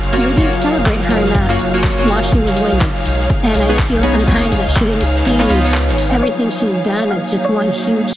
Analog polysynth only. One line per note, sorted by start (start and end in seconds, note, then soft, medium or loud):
0.13 0.25 A#3 medium
0.13 0.25 F4 medium
0.13 0.25 F#4 medium
0.13 0.25 C#5 medium
0.37 0.49 A#3 medium
0.37 0.49 F4 medium
0.37 0.49 F#4 medium
0.37 0.50 C#5 loud
1.49 1.57 A#3 medium
1.49 1.57 F4 medium
1.49 1.58 F#4 medium
1.49 1.58 C#5 loud
1.74 1.95 A#3 medium
1.74 1.95 F4 medium
1.74 1.95 F#4 medium
1.74 1.95 C#5 loud
1.98 2.06 A#3 medium
1.98 2.06 F4 medium
1.98 2.06 F#4 medium
1.98 2.06 C#5 loud
3.69 3.77 B3 medium
3.69 3.77 D#4 medium
3.69 3.77 G#4 medium
3.69 3.77 C#5 loud
4.03 4.15 B3 medium
4.03 4.15 D#4 medium
4.03 4.15 G#4 medium
4.03 4.15 C#5 medium
4.27 4.39 B3 medium
4.27 4.40 D#4 medium
4.27 4.40 F4 medium
4.27 4.40 C#5 loud
5.40 5.47 B3 medium
5.40 5.47 D#4 medium
5.40 5.48 F4 medium
5.40 5.48 C#5 loud
5.49 5.61 B3 medium
5.49 5.61 D#4 medium
5.49 5.62 F4 medium
5.49 5.62 F5 loud
5.64 5.72 B3 medium
5.64 5.72 D#4 medium
5.64 5.72 F4 medium
5.64 5.72 C#5 loud